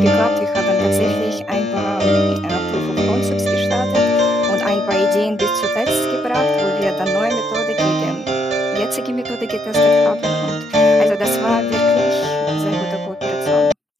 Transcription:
0.06 G#2 D4 F5
0.55 A#2 D5
0.79 G2
1.03 G#2
1.52 A#2
1.77 G#2
2.00 G2 D#4 D#5
2.08 F5
2.15 D#5
2.50 F2 F5
2.74 D#2
2.97 G2 A#3 D#5
3.46 D5
3.71 C5
3.95 A#2 D4 A#4
4.19 C5
4.43 D5
4.67 D#5
4.91 D4 F5
5.39 F4 C5
5.63 D5
5.87 C3 D#4 D#5
6.35 D3 G5
6.58 F5
6.82 D#5
7.06 D5
7.30 C5
7.55 D5
7.78 D#3 C4 D#5
8.27 C3 F5
8.51 D5
8.76 D#5
9.25 F5
9.50 D#5
9.74 D3 A#3 D5
10.23 D#3 C5
10.48 A#4
10.73 D3 A3 D5
11.24 C3 A#3
11.48 A#2
11.72 A#2 D4 F5
11.97 C3
12.23 D3
12.47 D#3
12.72 F3
13.21 C3
13.46 D3

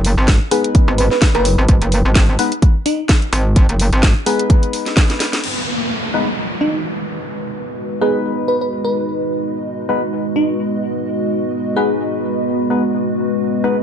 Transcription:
Already playing: F#1
0.05 open hi-hat
0.18 G#1
0.28 kick, snare, closed hi-hat
0.51 G#3 B3 D#4 G#4 B4, open hi-hat
0.64 closed hi-hat
0.75 kick, closed hi-hat
0.88 G#1
0.98 B4, open hi-hat
1.11 B4, snare
1.22 kick, snare, closed hi-hat
1.35 F#1 B4, closed hi-hat
1.45 open hi-hat
1.58 G#1
1.69 G#1, kick, closed hi-hat
1.82 F#1, closed hi-hat
1.92 open hi-hat
2.05 G#1
2.15 kick, snare, closed hi-hat
2.39 G#3 B3 D#4 B4, open hi-hat
2.52 closed hi-hat
2.62 kick, closed hi-hat
2.86 D#4, open hi-hat
3.09 kick, snare, closed hi-hat
3.22 closed hi-hat
3.33 G#1, open hi-hat
3.56 kick, closed hi-hat
3.69 F#1, closed hi-hat
3.80 open hi-hat
3.93 G#1, closed hi-hat
4.03 kick, snare, closed hi-hat
4.26 G#3 B3 D#4 G#4 B4, open hi-hat
4.39 closed hi-hat
4.50 kick, closed hi-hat
4.63 closed hi-hat
4.73 open hi-hat
4.86 snare, closed hi-hat
4.97 kick, snare, closed hi-hat
5.10 snare, closed hi-hat
5.20 snare, open hi-hat
5.33 snare, open hi-hat
5.44 G#3 B3 D#4 B4, crash, downlifter
5.70 F#4
6.14 G#3 B3 D#4 B4
6.34 D#5
6.56 B4
6.61 D#4
8.01 G#3 B3 D#4 G#4 B4
8.48 B4
8.61 B4
8.85 B4
9.18 D#5
9.89 G#3 B3 D#4 B4
10.36 D#4
11.76 G#3 B3 D#4 G#4 B4
12.70 G#3 B3 D#4 B4
12.94 C#4 B4
13.64 G#3 B3 D#4 B4

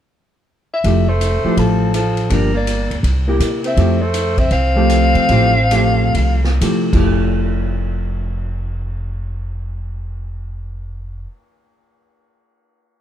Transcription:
0.74 E5
0.84 F1 F3 A3 E4 G4, kick, ride
1.08 A3 C5
1.21 hi-hat pedal, ride
1.44 F3 A3 E4 G4, muted upright bass stroke
1.57 A1 F3 A4, kick, ride
1.94 F3 A4, hi-hat pedal, ride
2.17 ride
2.30 G1 F3 G3 A#3 D4 A#4, kick, ride
2.54 A#3 D5
2.67 hi-hat pedal, ride
2.90 C#2, ride
3.03 C2, kick, ride
3.27 A#3 E4 G4
3.40 C3, hi-hat pedal, ride
3.64 C4 E5, ride
3.77 F2 F3 A3 E4 G4, kick, ride
4.02 A3 C5
4.14 hi-hat pedal, ride
4.38 C4 E5, kick, ride
4.51 C2 C4 F5, kick, ride
4.76 F3 A3 G4
4.90 hi-hat pedal, ride
5.15 C3, ride
5.29 A1 F3 A3 E4 G4, kick, ride
5.71 F3 A3 G4, hi-hat pedal, ride
6.14 C2, kick, ride
6.44 snare
6.61 C3 F3 A3 E4 G4, hi-hat pedal, ride
6.93 F1 F3 A3 E4 G4, kick, crash

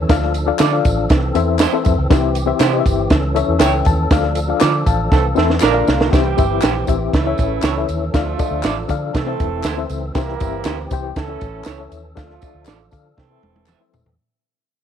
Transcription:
Already playing: A4
0.09 D2 F3 D4 F4 A4 D5 F5, kick, snare, closed hi-hat, tambourine
0.22 snare
0.34 closed hi-hat, tambourine
0.46 D4 F4 A4 D5 F5
0.59 D3 F4 A4 D5, snare, clap, closed hi-hat, tambourine
0.71 D4 F4 A4 D5 F5
0.85 A1, kick, closed hi-hat, tambourine
1.09 C2 E3 C4, kick, snare, closed hi-hat, tambourine
1.35 E2 C4 E4 A4 C5 E5, closed hi-hat, tambourine
1.59 E4 A4 C5, snare, clap, closed hi-hat, tambourine
1.73 C4 E4 A4 C5 E5
1.85 F2, kick, closed hi-hat, tambourine
1.98 C#2
2.10 C2 C4 E4 G4 C5 E5, kick, snare, closed hi-hat, tambourine
2.35 closed hi-hat, tambourine
2.46 C4 E4 G4 C5 E5
2.59 C3 E4 G4 C5, snare, clap, closed hi-hat, tambourine
2.72 C4 E4 G4 C5 D#5
2.80 E5
2.86 G1, kick, closed hi-hat, tambourine
3.10 C#2 C#4 A4, kick, snare, closed hi-hat, tambourine
3.35 C#4 E4 A4 C#5 E5, closed hi-hat, tambourine
3.48 E2
3.59 C#2 E4 A4 C#5 E5 G5, snare, clap, closed hi-hat, tambourine
3.85 D#2 A5, kick, closed hi-hat, tambourine
4.10 D2 F3 D4 F4 A4 D5 F5, kick, snare, closed hi-hat, tambourine
4.23 snare
4.35 closed hi-hat, tambourine
4.48 D4 F4 A4 D5 F5
4.60 D3 F4 A4 D5 D6, snare, clap, closed hi-hat, tambourine
4.86 A1 F5 A5, kick, closed hi-hat, tambourine
5.12 C2 E3 A3 C4 A4, kick, snare, tambourine
5.35 E2 E3 A3 C4 E4 A4 C5 E5, snare, tambourine
5.50 snare
5.60 A#1 D3 F3 A#3 D4 F4 A#4 D5, snare, clap, tambourine
5.73 D4 F4 A#4 D5 F5
5.87 C2, snare, tambourine
6.01 snare
6.11 C2 E3 G3 C4 E4 G4 C5 E5, kick, snare, closed hi-hat, tambourine
6.37 G1 C4 E4 G4 C5 E5, kick, closed hi-hat, tambourine
6.62 A#1 E4 G4 C5, snare, clap, closed hi-hat, tambourine
6.87 A1 C4 E4 G4 C5 E5, kick, closed hi-hat, tambourine
7.13 C#2 C#3 E3 A3 C#4 E4 A4, kick, snare, closed hi-hat
7.25 C#4 E4 A4 C#5 E5
7.38 A1, kick, closed hi-hat, tambourine
7.62 C#2 E4 A4 C#5, snare, clap, closed hi-hat, tambourine
7.77 C#4 E4 A4 C#5 E5
7.89 D#2, closed hi-hat, tambourine
8.13 D2 D3 F3 A3 D4 F4 A4 D5 F5, kick, snare, closed hi-hat, tambourine
8.38 D4 F4 A4 D5 D#5, kick, closed hi-hat, tambourine
8.46 E5
8.51 D2
8.63 A1 F4 A4 D5, snare, clap, closed hi-hat, tambourine
8.88 D3 D4 F4 A4 D5 F5, kick, closed hi-hat, tambourine
9.13 C3 E3 A3 C4 A4, kick, snare, closed hi-hat, tambourine
9.26 C4 E4 A4 C5 E5
9.40 E1, kick, closed hi-hat
9.64 D2 E4 A4 C5, snare, clap, closed hi-hat, tambourine
9.77 C4 E4 A4 C5 E5
9.89 C#2, closed hi-hat, tambourine
10.14 C2 G3 A#3 C4 E4 G4 A#4 C5 E5, kick, snare, closed hi-hat, tambourine
10.28 snare
10.40 G1 C4 E4 G4 C5 E5, kick, closed hi-hat, tambourine
10.65 D2 E4 G4 C5, snare, clap, closed hi-hat, tambourine
10.91 C2 C4 E4 G4 C5 G5, kick, closed hi-hat, tambourine
11.16 C#2 E3 A3 C#4 A4, kick, snare, closed hi-hat, tambourine
11.28 C#4 E4 A4 C#5 E5
11.41 A1, kick, closed hi-hat, tambourine
11.64 C#2 E4 A4 C#5, snare, clap, closed hi-hat, tambourine
11.79 C#4 E4 A4 C#5 E5
11.92 D#2, closed hi-hat, tambourine
12.15 D2 F3 A3 D4 F4 A4 D5 F5, kick, snare, closed hi-hat, tambourine
12.20 D3
12.30 snare
12.41 D4 F4 A4 D5 E5, kick, closed hi-hat, tambourine
12.55 D2
12.65 A1 F4 A4 D5, snare, clap, closed hi-hat, tambourine
12.91 D3 D4 F4 A4 D5 F5, kick, closed hi-hat, tambourine
13.17 C3 E3 A3 C4 A4, kick, snare
13.30 C4 E4 A4 C5 E5
13.43 E1, high tom
13.56 high tom
13.66 A4 C5 E5, clap, mid tom, tambourine
13.80 C4 E4 A4 C5 E5
13.93 E1, floor tom, tambourine
14.06 E2, floor tom

